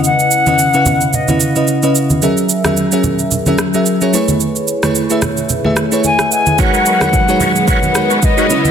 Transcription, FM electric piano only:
Already playing: C#3 C#4 E4 B4 D#5
0.47 C#3 C#4 E4 B4 D#5
0.74 C#3 C#4 E4 B4 F5
0.82 F#5
1.28 C#3 C#4 E4 B4 F#5
1.55 C#3 C#4 E4 B4 D#5
1.83 C#3 C#4 E4 B4 D#5
2.22 F#3 C#4 G#4 A#4 E5
2.65 F#3 C#4 G#4 A#4 E5
2.92 F#3 C#4 G#4 A#4 E5
3.47 F#3 C#4 G#4 A#4 E5
3.74 F#3 C#4 G#4 A#4 E5
4.01 F#3 C#4 G#4 A#4 C#5
4.13 A3 E4 G#4 B4 C#5
4.83 A3 E4 G#4 B4 C#5
5.10 A3 E4 G#4 B4 E5
5.64 A3 E4 G#4 B4 E5
5.92 A3 E4 G#4 B4 C#5
6.05 A4 C#5
6.20 C#5 E5
6.32 D#5 F#5
6.47 E5 G#5
6.59 G#3 D#4 F#4 A#4 B4 C#5
7.01 G#3 D#4 F#4 A#4 B4 C#5
7.28 G#3 D#4 F#4 A#4 B4 C#5
7.95 G#3 D#4 F#4 A#4 B4 C#5
8.37 G#3 D#4 F#4 A#4 B4 D#5
8.50 C#3 C#4 E4 B4 D#5

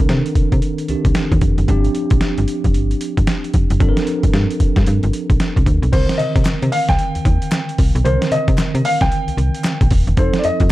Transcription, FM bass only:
0.09 C3
0.35 C3
0.52 C3
0.89 C2
1.05 C2
1.32 D#2
1.42 F1
1.58 F#1
1.69 G1
2.11 A#1
2.38 G1
2.65 F1
2.74 G1
3.18 G1
3.54 F1
3.71 F#1
3.81 G1
4.24 G1
4.34 G2
4.60 G2
4.77 G2
4.87 G2
5.03 G1
5.30 A#1
5.57 C2
5.66 D2
5.82 B1
5.93 C2
6.20 C3
6.36 C3
6.63 C3
6.89 C2
7.16 D#2
7.26 D#2
7.79 C2
7.95 B1
8.05 C2
8.31 C3
8.48 C3
8.75 C3
9.01 C2
9.28 C2
9.37 C2
9.81 A#1
9.91 D#1
10.07 E1
10.17 F1
10.45 F2
10.60 F2

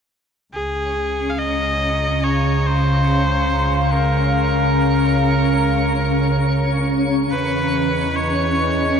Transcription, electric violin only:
0.54 G#4
1.30 F5
1.39 D#5
2.24 C#5
2.67 C5
3.92 A#4
7.31 B4
8.15 C#5

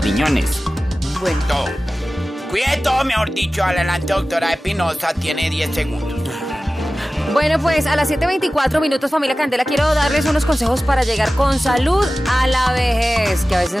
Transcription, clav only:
0.02 C4 D4 D#4 G4 A#4
0.41 C4 D4 D#4 G4 A#4
0.77 C4 D#4 F4 G4 A4
1.27 C4 D#4 F4 G4 A4
1.66 C4 D#4 F4 G4 A4
2.02 A#3 D4 F4 A4 A#4
2.41 A#3 D4 F4 A4 A#4
2.76 C4 D#4 F4 G4 A#4
3.26 C4 D#4 F4 G4 A#4
3.66 C4 D4 D#4 G4 A#4
4.02 C4 D4 D#4 G4 A#4
4.41 C4 D4 D#4 G4 A#4
4.77 C4 D#4 F4 G4 A4
5.27 C4 D#4 F4 G4 A4
5.66 A#3 D4 F4 A4 A#4
6.02 A#3 D4 F4 A4 A#4
6.41 A#3 D4 F4 A4 A#4
6.77 C4 D#4 F4 G4 A#4
7.27 C4 D#4 F4 G4 A#4
7.66 C4 D4 D#4 G4 A#4
8.02 C4 D4 D#4 G4 A#4
8.41 C4 D4 D#4 G4 A#4
8.77 C4 D#4 F4 G4 A4
9.27 C4 D#4 F4 G4 A4
9.66 C4 D#4 F4 G4 A4
10.02 A#3 D4 F4 A4 A#4
10.41 A#3 D4 F4 A4 A#4
10.77 C4 D#4 F4 G4 A#4
11.27 C4 D#4 F4 G4 A#4
11.66 C4 D4 D#4 G4 A#4
12.02 C4 D4 D#4 G4 A#4
12.41 C4 D4 D#4 G4 A#4
12.77 C4 D#4 F4 G4 A4
13.27 C4 D#4 F4 G4 A4

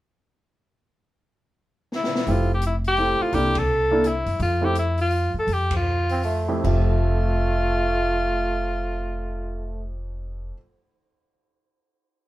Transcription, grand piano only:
2.28 A3 C4 E4 G4
2.98 A3 C4 E4 G4
3.33 A#3 D4 E4 A4
3.91 A#3 D4 E4 A4
4.61 A3 C4 E4 G4
6.48 F2 A3 C4 E4 G4
6.63 F2 F3 A3 G4 E5

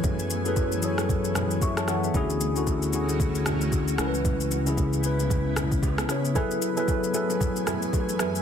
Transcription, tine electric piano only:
Already playing: F#3 E4 G#4 A4 B4 C#5
0.44 F#3 E4 G#4 A4 B4
0.82 F#3 E4 G#4 A4 C#5
1.62 E5 C#6
1.78 C#5 A5
1.89 A4 F#5
2.04 G#4 E5
2.13 D3 C#4 E4 F#4 G#4
2.55 D3 C#4 E4 F#4 A4
2.92 D3 C#4 E4 F#4 G#4
3.97 C#3 C#4 E4 A#4
4.07 B4
4.65 C#3 C#4 E4 G#4
5.03 C#3 C#4 E4 B4
6.08 C#3 C#4 E4 C#5
6.34 F#3 E4 G#4 A4 B4
6.76 F#3 E4 G#4 A4 B4
7.13 F#3 E4 G#4 A4 B4

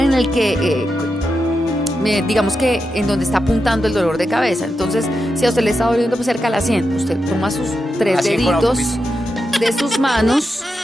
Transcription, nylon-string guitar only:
Already playing: C3 E3 B3 D4
0.32 G2
0.54 E3 B3 D4
1.23 E3 C4 D4 G#4
1.67 C4 D4 G#4
2.12 G#2 F#3 C4 D#4
2.35 F#3 C4 D#4
3.02 C#3 F3 C4 D#4
3.46 F3 C4 D#4
3.91 G#2
4.36 F3 C4 D#4
4.80 E3 G#3 D4 F#4
5.03 G#3 D4 F#4
5.69 B2 G#3 D4 F#4
6.37 D#3 A#3 C#4
6.60 F#2
7.27 D#3 A#3 C#4
7.49 C#3
7.94 D#3 A#3 C#4
8.38 A#2 G#3 B3 D4
9.05 G#3 B3 D4
9.27 F3
9.72 G#3 B3 D4
10.17 D#3 A#3 C#4 F#4

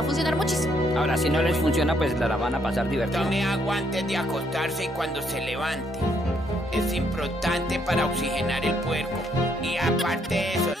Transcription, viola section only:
Already playing: F#3 D#4
2.21 G3 E4
6.01 G#3
6.26 G#3
6.50 G#3
6.74 G#3
6.98 G#3
7.21 G#3
7.44 G#3
7.68 G#3
7.91 G#3
8.16 G#3
8.40 G#3
8.64 G#3
8.88 G#3
9.12 G#3
9.37 G#3
9.61 G#3
9.85 G#3
10.09 G#3
10.32 G#3
10.55 G#3

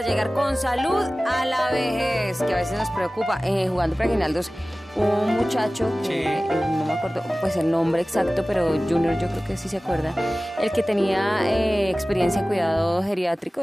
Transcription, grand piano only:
0.06 A#3 C#4 G4 C5
0.11 D#5
0.36 D5
0.52 C5
0.78 G5
0.89 C4 D4 F4 A4
0.93 F#5
1.19 E5
1.33 F5
1.59 D#5
1.71 C4 D4 F4 A4 D5
2.00 C5
2.15 B4
2.39 B3 D4 F4 A4 D5
2.54 F5
2.80 A5
2.95 B5
3.21 F5
4.03 A#3 D4 D#4 G4
5.01 G4 D5 D#5 G5
5.28 F4 F5
5.40 B3 C4 E4 G4
5.80 B3 C4 E4 G4
6.26 G4 G5
6.50 F4 A4 C5 F5
6.62 G5
6.89 F5
7.02 F5
7.30 D#5
7.45 D5
7.86 A#4
8.14 A3 C4 D4 F4 C5
8.27 D5
8.54 D#5
8.68 G#3 C4 D#4 G4
8.95 G5
9.08 F5
9.86 F#5 G5
10.16 A#3 D4 F4 A4 F5
10.57 D#5
10.73 D5
10.99 A#3 D4 F4 G4
11.13 A#4
11.39 A#3 D4 F4 G4 C5
11.52 D5
11.94 D#5
12.20 G#3 B3 F4 G4 F5
12.36 G5

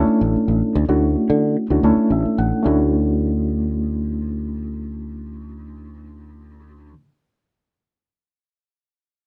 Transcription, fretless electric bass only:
0.08 muted fretless electric bass stroke
0.21 A1
0.36 muted fretless electric bass stroke
0.48 A1
0.75 D2
0.89 D2
1.30 D3
1.70 D2
1.83 D2
1.97 muted fretless electric bass stroke
2.10 A1
2.25 muted fretless electric bass stroke
2.38 A1
2.66 D2

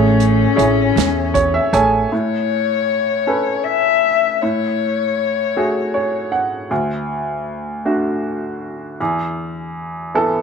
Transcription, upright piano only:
Already playing: A3 G#4 C#5
0.56 E4 G#4 C#5
1.34 C#5
1.54 E5
1.73 G#4 A4 C#5 G#5
2.12 A2
3.27 C#4 A4 B4
4.43 A2
5.56 A3 F#4 G#4
5.94 C#5
6.32 F#5
6.71 D2
7.85 A3 D4 F#4
9.01 E2
10.14 E3 B3 E4 A4

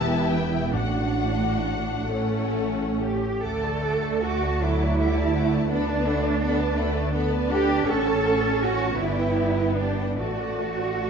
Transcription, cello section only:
Already playing: E2
0.75 A2
2.10 A2
3.01 G4
3.44 A4
4.24 F#4
4.63 E4
5.73 D4
7.52 G4
7.88 A4
8.62 F#4
9.00 E4
9.78 D4
10.19 F#4

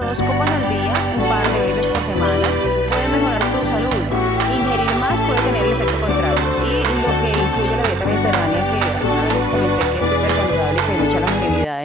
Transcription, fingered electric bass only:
Already playing: F#1
0.18 G1
0.67 F#1
1.17 A1
1.66 G1
1.94 D#1
2.15 E1
2.64 B1
3.13 A1
3.62 G1
3.91 G#1
4.12 A1
4.61 G1
5.10 A1
5.59 B1
5.88 C#2
6.08 D2
6.57 C2
7.06 D2
7.55 B1
7.84 F#1
8.05 G1
8.54 F#1
9.03 A1
9.52 G1
9.81 D#1
10.01 E1
10.50 F#1
11.00 G#1
11.49 E2

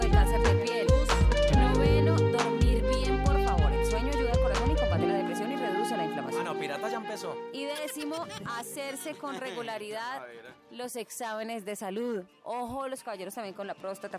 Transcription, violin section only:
Already playing: G4
0.13 G#4
0.24 A#4
0.67 A#4
0.89 C5
1.10 A#4
1.32 D5
1.53 G#4
1.75 A#4
2.83 C5
3.05 G4
3.26 G4
3.59 G#4
3.69 A#4
4.12 A#4
4.34 C5
4.55 A#4
4.77 D5
4.99 G4
5.20 G#4
6.28 A#4
6.50 G4
6.71 G4
7.03 G#4
7.14 A#4
7.58 A#4
7.79 C5
8.01 A#4
8.23 D5
8.44 G#4
8.66 A#4
9.74 C5
9.95 G4
10.17 G4
10.49 G#4
10.60 A#4
11.03 A#4
11.25 C5
11.46 A#4
11.68 D5

